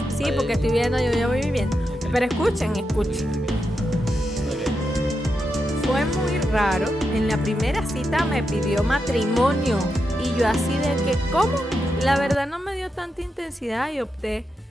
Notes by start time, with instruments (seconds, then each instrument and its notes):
Already playing: picked electric bass F#1, analog polysynth D5
0.10 synth arpeggio sound A3, closed hi-hat
0.25 picked electric bass F#1, synth arpeggio sound F#3, analog polysynth B4, closed hi-hat
0.39 synth arpeggio sound A3, closed hi-hat
0.54 picked electric bass F#1, synth arpeggio sound F#3, analog polysynth A4, kick, closed hi-hat
0.69 synth arpeggio sound A3, closed hi-hat
0.84 picked electric bass F#1, synth arpeggio sound D4, closed hi-hat
0.98 synth arpeggio sound F#4, closed hi-hat
1.13 picked electric bass F#1, synth arpeggio sound D4, snare, closed hi-hat
1.28 synth arpeggio sound A3
1.42 picked electric bass F#1, synth arpeggio sound F#3, analog polysynth B4, closed hi-hat
1.57 synth arpeggio sound A3, closed hi-hat
1.72 picked electric bass E2, synth arpeggio sound E3, kick, closed hi-hat
1.86 synth arpeggio sound F#3, closed hi-hat
2.01 picked electric bass E2, synth arpeggio sound G3, analog polysynth B4, closed hi-hat
2.16 synth arpeggio sound B3, closed hi-hat
2.31 picked electric bass E2, synth arpeggio sound G3, analog polysynth G4, snare, closed hi-hat
2.45 synth arpeggio sound F#3, closed hi-hat
2.60 picked electric bass E2, synth arpeggio sound E3, analog polysynth A4, closed hi-hat
2.74 synth arpeggio sound F#3, closed hi-hat
2.89 picked electric bass D2, synth arpeggio sound E3, kick, closed hi-hat
3.04 synth arpeggio sound F#3, closed hi-hat
3.19 picked electric bass D2, synth arpeggio sound A3, closed hi-hat
3.33 synth arpeggio sound D4, closed hi-hat
3.48 picked electric bass A1, synth arpeggio sound A3, snare, closed hi-hat
3.63 synth arpeggio sound F#3, closed hi-hat
3.71 analog polysynth C5
3.78 picked electric bass A1, synth arpeggio sound E3, analog polysynth B4, closed hi-hat, high tom
3.92 synth arpeggio sound F#3, closed hi-hat, mid tom
4.07 picked electric bass D2, analog synth pad D3 D4 E4 A4, synth arpeggio sound E3, kick, closed hi-hat, crash, cabasa
4.22 synth arpeggio sound A3, cabasa
4.37 picked electric bass D2, synth arpeggio sound D4, closed hi-hat, cabasa
4.51 synth arpeggio sound E4, closed hi-hat, cabasa
4.66 picked electric bass D2, synth arpeggio sound D4, analog polysynth C5, string machine C5, snare, closed hi-hat, cabasa
4.81 synth arpeggio sound A3, cabasa
4.95 picked electric bass D2, synth arpeggio sound E3, closed hi-hat, cabasa
5.10 synth arpeggio sound A3, closed hi-hat, cabasa
5.25 picked electric bass D2, synth arpeggio sound E3, string machine D5, analog polysynth D5, kick, closed hi-hat, cabasa
5.40 synth arpeggio sound A3, closed hi-hat, cabasa
5.54 picked electric bass D2, synth arpeggio sound D4, closed hi-hat, cabasa
5.69 synth arpeggio sound E4, closed hi-hat, cabasa
5.83 picked electric bass D2, synth arpeggio sound D4, string machine B4, analog polysynth B4, snare, closed hi-hat, cabasa
5.98 synth arpeggio sound A3, cabasa
6.13 picked electric bass D2, synth arpeggio sound E3, closed hi-hat, cabasa
6.28 synth arpeggio sound A3, closed hi-hat, cabasa
6.42 picked electric bass D2, synth arpeggio sound E3, analog polysynth A4, string machine A4, kick, closed hi-hat, cabasa
6.57 synth arpeggio sound A3, cabasa
6.72 picked electric bass D2, synth arpeggio sound D4, closed hi-hat, cabasa
6.87 synth arpeggio sound E4, closed hi-hat, cabasa
7.01 picked electric bass D2, synth arpeggio sound D4, snare, closed hi-hat, cabasa
7.16 synth arpeggio sound A3, cabasa
7.30 picked electric bass D2, synth arpeggio sound E3, closed hi-hat, cabasa
7.45 synth arpeggio sound A3, closed hi-hat, cabasa
7.60 picked electric bass D2, synth arpeggio sound E3, kick, closed hi-hat, cabasa
7.75 synth arpeggio sound A3, closed hi-hat, cabasa
7.89 picked electric bass D2, synth arpeggio sound D4, closed hi-hat, cabasa
8.04 synth arpeggio sound E4, closed hi-hat, cabasa
8.19 picked electric bass D2, synth arpeggio sound D4, snare, closed hi-hat, cabasa
8.33 synth arpeggio sound A3, cabasa
8.48 picked electric bass D2, synth arpeggio sound E3, analog polysynth B4, string machine B4, closed hi-hat, cabasa
8.63 synth arpeggio sound A3, closed hi-hat, cabasa
8.77 picked electric bass E2, synth arpeggio sound E3, analog synth pad E3 C4 G4, kick, closed hi-hat, cabasa
8.92 synth arpeggio sound G3, cabasa
9.07 picked electric bass E2, synth arpeggio sound C4, closed hi-hat, cabasa
9.22 synth arpeggio sound E4, closed hi-hat, cabasa
9.36 picked electric bass E2, synth arpeggio sound C4, string machine C5, analog polysynth C5, snare, closed hi-hat, cabasa
9.51 synth arpeggio sound G3, cabasa
9.66 picked electric bass E2, synth arpeggio sound E3, closed hi-hat, cabasa
9.81 synth arpeggio sound G3, closed hi-hat, cabasa
9.88 analog polysynth E5, string machine E5
9.95 picked electric bass E2, synth arpeggio sound E3, analog polysynth D5, string machine D5, kick, closed hi-hat, cabasa
10.10 synth arpeggio sound G3, closed hi-hat, cabasa
10.25 picked electric bass E2, synth arpeggio sound C4, closed hi-hat, cabasa
10.39 synth arpeggio sound E4, closed hi-hat, cabasa
10.54 picked electric bass E2, synth arpeggio sound C4, analog polysynth C5, string machine C5, snare, closed hi-hat, cabasa
10.69 synth arpeggio sound G3, cabasa
10.83 picked electric bass E2, synth arpeggio sound E3, analog polysynth B4, string machine B4, closed hi-hat, cabasa
10.98 synth arpeggio sound G3, closed hi-hat, cabasa
11.13 picked electric bass E2, synth arpeggio sound E3, kick, closed hi-hat, cabasa
11.28 synth arpeggio sound G3, cabasa
11.42 picked electric bass E2, synth arpeggio sound C4, closed hi-hat, cabasa
11.57 synth arpeggio sound E4, closed hi-hat, cabasa
11.72 picked electric bass E2, synth arpeggio sound C4, snare, closed hi-hat, cabasa
11.86 synth arpeggio sound G3, cabasa
12.01 picked electric bass E2, synth arpeggio sound E3, closed hi-hat, cabasa
12.16 synth arpeggio sound G3, closed hi-hat, cabasa
12.31 picked electric bass E2, synth arpeggio sound E3, kick, closed hi-hat, cabasa